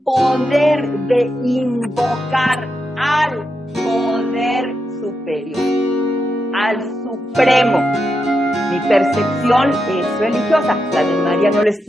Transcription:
0.16 1.96 C#3 medium
0.16 1.96 G#3 medium
0.16 1.97 C#4 medium
0.16 1.97 F4 medium
0.16 1.98 G#4 medium
1.96 3.76 G#2 medium
1.96 3.76 D#3 medium
1.96 3.74 G#3 medium
1.96 3.75 B3 medium
1.96 3.77 D#4 medium
1.96 3.78 G#4 medium
3.75 5.53 A#3 medium
3.75 5.56 C#4 medium
3.75 5.56 F#4 medium
3.75 5.56 A#4 medium
5.54 7.34 A#3 medium
5.54 7.34 C#4 medium
5.54 7.35 F#4 medium
5.54 7.36 A#4 medium
7.34 7.94 C#3 medium
7.34 7.93 G#3 medium
7.34 7.93 C#4 medium
7.34 7.94 F4 medium
7.34 7.96 G#4 medium
7.34 7.96 F5 medium
7.93 8.24 G#3 soft
7.93 8.24 C#4 soft
7.93 8.23 F4 soft
7.93 8.22 G#4 soft
7.93 8.22 F#5 medium
8.23 8.53 C#4 soft
8.23 8.53 F4 soft
8.23 8.53 G#4 soft
8.23 8.53 F5 medium
8.53 8.83 G#3 soft
8.53 8.83 C#4 soft
8.53 8.82 F4 soft
8.53 8.81 G#4 soft
8.53 8.82 G#5 medium
8.82 9.13 C#4 soft
8.82 9.13 F4 soft
8.82 9.12 G#4 soft
8.82 9.12 F5 medium
9.12 9.73 G#2 medium
9.12 9.73 D#3 medium
9.12 9.71 G#3 medium
9.12 9.72 B3 medium
9.12 9.72 D#4 medium
9.12 9.73 G#4 medium
9.12 9.42 D#5 medium
9.44 10.05 D#5 medium
9.72 10.02 G#3 soft
9.72 10.02 B3 soft
9.72 10.02 D#4 soft
9.72 10.01 G#4 medium
10.02 10.31 G#3 soft
10.02 10.32 B3 soft
10.02 10.33 D#4 soft
10.02 10.32 G#4 soft
10.02 10.34 C#5 medium
10.32 10.63 G#3 soft
10.32 10.63 B3 soft
10.32 10.62 D#4 soft
10.32 10.61 G#4 soft
10.32 10.74 D#5 medium
10.63 10.91 G#3 soft
10.63 10.92 B3 soft
10.63 10.92 D#4 soft
10.63 10.93 G#4 soft
10.92 11.51 A#3 medium
10.92 11.52 C#4 medium
10.92 11.52 F#4 medium
10.92 11.53 A#4 medium
10.92 11.54 C#5 medium
11.52 11.63 A#3 soft
11.52 11.63 C#4 soft
11.52 11.63 F#4 soft
11.52 11.63 A#4 soft
11.52 11.63 D#5 medium

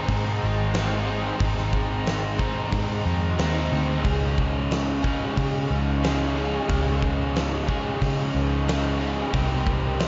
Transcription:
0.00 0.73 G#2 medium
0.00 0.73 D#3 medium
0.00 0.75 G#3 medium
0.00 0.73 C4 medium
0.00 0.10 D#4 medium
0.00 4.01 G#4 medium
0.00 10.08 D#5 medium
0.00 4.01 G5 medium
0.00 4.01 C6 medium
0.07 1.07 G#2 medium
0.07 0.38 G#2 medium
0.07 0.72 D#3 medium
0.07 0.74 G#3 loud
0.07 0.74 C4 loud
0.07 0.76 D#4 loud
0.07 kick medium
0.07 open hi-hat medium
0.43 1.30 G#1 medium
0.73 1.38 G#2 medium
0.73 1.38 D#3 medium
0.73 1.10 G#3 medium
0.73 1.07 C4 medium
0.73 1.06 D#4 medium
0.73 snare loud
0.73 open hi-hat medium
1.07 1.40 G#3 medium
1.07 1.40 C4 medium
1.07 1.41 D#4 medium
1.39 2.58 G#1 loud
1.39 2.69 G#2 loud
1.39 2.71 D#3 loud
1.39 2.41 G#3 medium
1.39 2.38 C4 medium
1.39 2.37 D#4 medium
1.39 kick loud
1.39 open hi-hat medium
1.58 snare soft
1.73 kick medium
2.06 snare medium
2.06 open hi-hat medium
2.38 3.36 G#2 medium
2.38 3.37 D#3 medium
2.38 2.72 G#3 medium
2.38 2.72 C4 medium
2.38 2.73 D#4 medium
2.38 kick medium
2.70 3.71 G#2 loud
2.70 3.02 G#2 medium
2.70 3.36 D#3 medium
2.70 3.38 G#3 medium
2.70 3.38 C4 medium
2.70 3.40 D#4 loud
2.70 kick medium
2.70 open hi-hat medium
3.06 3.35 F2 medium
3.37 3.69 D#2 medium
3.37 4.02 G#2 medium
3.37 4.02 D#3 medium
3.37 3.73 G#3 medium
3.37 3.71 C4 medium
3.37 3.71 D#4 medium
3.37 snare loud
3.37 open hi-hat medium
3.71 4.02 D2 medium
3.71 4.04 G#3 medium
3.71 4.03 C4 medium
3.71 4.05 D#4 medium
4.02 5.22 C#2 medium
4.02 5.34 C#3 medium
4.02 5.35 G#3 loud
4.02 5.05 C#4 loud
4.02 5.03 D#4 medium
4.02 9.28 G#4 medium
4.02 5.02 G#4 medium
4.02 9.28 F5 medium
4.02 9.29 C#6 medium
4.02 kick medium
4.02 open hi-hat soft
4.38 kick medium
4.71 snare medium
4.71 open hi-hat medium
5.02 6.01 C#3 medium
5.02 6.02 G#3 medium
5.02 5.35 C#4 medium
5.02 5.37 D#4 medium
5.02 5.37 G#4 medium
5.02 kick medium
5.34 6.35 C#3 medium
5.34 5.67 C#3 medium
5.34 6.01 G#3 medium
5.34 6.03 C#4 loud
5.34 6.05 D#4 loud
5.34 6.05 G#4 medium
5.34 kick medium
5.34 open hi-hat medium
5.71 6.58 C#2 medium
6.02 6.66 C#3 medium
6.02 6.68 G#3 medium
6.02 6.37 C#4 medium
6.02 6.37 D#4 medium
6.02 snare loud
6.02 open hi-hat soft
6.06 6.34 G#4 medium
6.35 6.69 C#4 medium
6.35 6.71 D#4 medium
6.35 6.70 G#4 medium
6.68 7.86 C#2 loud
6.68 8.00 C#3 medium
6.68 8.00 G#3 medium
6.68 7.70 C#4 medium
6.68 7.69 D#4 medium
6.68 7.67 G#4 medium
6.68 kick loud
6.68 open hi-hat medium
7.02 kick medium
7.36 snare loud
7.36 open hi-hat soft
7.68 8.66 C#3 medium
7.68 8.66 G#3 medium
7.68 8.01 C#4 medium
7.68 8.03 D#4 medium
7.68 8.03 G#4 medium
7.68 kick medium
8.01 9.00 C#3 medium
8.01 8.31 C#3 medium
8.01 8.66 G#3 medium
8.01 8.67 C#4 medium
8.01 8.69 D#4 loud
8.01 8.69 G#4 loud
8.01 kick medium
8.01 open hi-hat medium
8.35 9.22 C#2 medium
8.67 9.31 C#3 medium
8.67 9.31 G#3 medium
8.67 9.01 C#4 medium
8.67 9.00 D#4 medium
8.67 8.98 G#4 medium
8.67 snare loud
8.67 open hi-hat medium
8.99 9.32 C#4 medium
8.99 9.35 D#4 medium
8.99 9.31 G#4 medium
9.31 10.08 C2 loud
9.31 10.08 C3 medium
9.31 10.08 G3 medium
9.31 10.08 C4 loud
9.31 10.08 A#4 medium
9.31 10.08 G5 medium
9.31 10.08 C6 medium
9.31 kick loud
9.31 open hi-hat medium
9.35 10.08 D#4 medium
9.35 10.08 G4 medium
9.67 kick medium
10.00 snare loud
10.00 open hi-hat soft

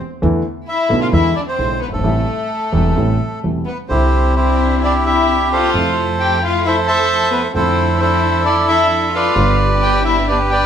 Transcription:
0.22 0.41 E2 medium
0.22 0.42 E2 medium
0.22 0.41 D3 medium
0.22 0.41 E3 medium
0.22 0.41 A3 medium
0.22 0.41 B3 medium
0.22 0.41 E4 medium
0.68 1.00 E4 medium
0.68 1.00 E5 medium
0.89 1.09 B1 medium
0.89 1.10 B1 medium
0.89 1.09 B2 medium
0.89 1.09 D3 medium
0.89 1.09 A3 soft
0.89 1.09 B3 soft
0.89 1.09 E4 medium
1.01 1.07 F4 medium
1.01 1.07 F5 medium
1.13 1.32 E2 medium
1.13 1.32 D3 medium
1.13 1.32 E3 medium
1.13 1.32 G#3 soft
1.13 1.32 B3 soft
1.13 1.34 E4 medium
1.13 1.32 E4 medium
1.13 1.35 E5 medium
1.36 1.41 D4 medium
1.36 1.41 D5 medium
1.46 1.79 C4 medium
1.46 1.80 C5 medium
1.58 1.78 B1 soft
1.58 1.78 B1 medium
1.58 1.78 B2 soft
1.58 1.78 D3 soft
1.58 1.78 G#3 soft
1.58 1.78 B3 soft
1.58 1.78 E4 soft
1.81 1.86 B3 medium
1.81 1.87 B4 medium
1.87 1.93 F#1 soft
1.92 1.99 G1 soft
1.92 1.98 G1 soft
1.92 3.39 A3 medium
1.92 3.39 A4 medium
1.98 2.04 G#1 medium
2.04 2.23 A1 medium
2.04 2.24 A1 medium
2.04 2.24 A2 medium
2.04 2.23 C3 medium
2.04 2.24 G3 medium
2.04 2.24 A3 medium
2.04 2.24 E4 medium
2.72 2.92 E1 medium
2.72 2.93 E1 medium
2.72 2.92 E2 medium
2.72 2.92 C3 medium
2.72 2.92 G3 soft
2.72 2.92 A3 soft
2.72 2.92 E4 medium
2.96 3.16 A1 medium
2.96 3.16 A2 medium
2.96 3.16 C3 soft
2.96 3.16 G3 soft
2.96 3.16 A3 soft
2.96 3.16 E4 medium
3.43 3.63 E1 soft
3.43 3.64 E1 soft
3.43 3.63 E2 soft
3.43 3.63 C3 soft
3.43 3.63 G3 soft
3.43 3.63 A3 soft
3.43 3.64 E4 soft
3.66 3.76 B3 soft
3.66 3.78 B4 medium
3.89 5.65 C2 medium
3.89 5.65 C3 medium
3.89 5.64 D3 soft
3.89 5.65 G3 soft
3.89 4.33 C4 medium
3.89 5.65 C4 medium
3.89 5.66 C4 soft
3.89 5.65 D4 soft
3.89 4.35 E4 soft
3.89 5.65 E4 medium
3.89 4.35 G4 soft
3.89 4.34 C5 medium
3.93 5.66 E4 medium
4.36 4.80 C4 medium
4.36 5.24 E4 medium
4.36 4.82 G4 medium
4.36 4.79 C5 medium
4.83 4.93 D4 medium
4.83 5.05 G4 medium
4.83 4.94 D5 medium
5.06 5.49 E4 medium
5.06 5.70 G4 medium
5.06 5.48 E5 medium
5.53 5.95 F4 medium
5.53 6.39 A4 medium
5.53 6.39 C5 medium
5.53 5.95 F5 medium
5.73 7.46 F2 medium
5.73 7.46 C3 soft
5.73 7.46 F3 medium
5.73 7.46 A3 medium
5.73 7.47 A3 soft
5.73 7.46 E4 medium
5.73 7.47 E4 medium
6.20 6.41 G4 medium
6.20 6.43 G5 medium
6.43 6.64 F4 medium
6.43 6.66 F5 medium
6.65 6.75 E4 medium
6.65 7.52 A4 medium
6.65 6.87 C5 medium
6.65 6.76 E5 medium
6.86 7.29 A4 medium
6.86 7.51 C5 medium
6.86 7.51 E5 medium
6.86 7.29 A5 loud
7.31 7.41 B3 medium
7.31 7.42 B4 medium
7.54 9.27 F2 medium
7.54 9.28 F2 medium
7.54 9.26 D3 soft
7.54 9.27 F3 medium
7.54 9.28 A3 medium
7.54 7.96 C4 medium
7.54 9.27 D4 medium
7.54 9.27 E4 medium
7.54 8.01 E4 medium
7.54 9.28 E4 medium
7.54 8.01 A4 medium
7.54 7.97 C5 medium
7.98 8.41 C4 medium
7.98 8.88 E4 medium
7.98 8.42 C5 medium
8.02 8.45 A4 medium
8.43 8.65 D4 medium
8.43 8.68 A4 medium
8.43 8.66 D5 medium
8.67 9.10 E4 medium
8.67 9.33 A4 medium
8.67 9.15 E5 medium
9.13 9.56 F4 medium
9.13 10.02 B4 medium
9.13 10.02 D5 medium
9.13 9.57 F5 medium
9.35 10.65 G1 medium
9.35 10.65 G2 medium
9.35 10.65 D3 soft
9.35 10.65 G3 soft
9.35 10.65 B3 medium
9.35 10.65 B3 soft
9.35 10.65 D4 medium
9.35 10.65 G4 medium
9.81 10.03 G4 medium
9.81 10.04 G5 medium
10.04 10.26 E4 medium
10.04 10.26 E5 medium
10.28 10.39 D4 medium
10.28 10.65 G4 medium
10.28 10.51 B4 medium
10.28 10.38 D5 medium
10.50 10.65 G4 medium
10.50 10.65 B4 medium
10.50 10.65 D5 medium
10.50 10.65 G5 medium

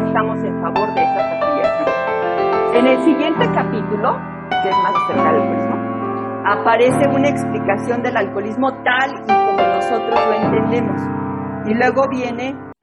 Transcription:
0.00 3.37 F2 medium
0.00 3.37 C3 medium
0.00 3.38 A3 soft
0.00 2.73 E4 medium
0.76 1.03 A5 loud
0.97 1.28 G5 medium
1.19 1.39 E5 medium
1.41 1.58 D5 medium
1.64 1.91 E5 loud
1.87 2.17 C5 medium
2.07 2.13 A4 medium
2.22 2.40 F4 medium
2.38 2.48 G4 medium
2.53 2.80 A4 medium
2.74 2.93 E4 medium
3.35 5.13 E2 medium
3.35 5.13 B2 soft
3.35 5.11 G3 soft
3.40 5.15 D4 medium
4.51 4.82 F#5 loud
4.71 4.92 B5 loud
4.95 5.11 D6 loud
5.11 6.88 A2 medium
5.11 6.89 G3 soft
5.11 6.90 C4 medium
5.15 6.91 C#4 medium
5.15 6.91 F4 medium
5.15 6.00 C#6 medium
6.02 6.72 G4 soft
6.47 7.08 A4 soft
6.88 10.41 D2 medium
6.88 10.42 A2 medium
6.88 10.42 C4 medium
6.93 9.57 F4 medium
9.29 9.56 G4 medium
9.29 9.55 G5 loud
9.58 10.14 F4 medium
9.58 10.14 C5 medium
9.58 10.14 D5 medium
9.58 10.13 F5 medium
10.12 10.15 G#5 medium
10.16 10.43 A4 medium
10.16 10.43 D5 medium
10.16 10.43 F5 medium
10.16 10.43 A5 medium
10.42 12.73 C2 soft
10.42 12.73 G2 soft
10.42 12.73 D3 soft
10.42 12.73 A#3 soft
10.42 12.73 C4 soft
10.42 12.73 E4 medium

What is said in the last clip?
estamos en favor de esas afiliaciones. En el siguiente capítulo, que es más acerca del alcoholismo, aparece una explicación del alcoholismo tal y como nosotros lo entendemos. Y luego viene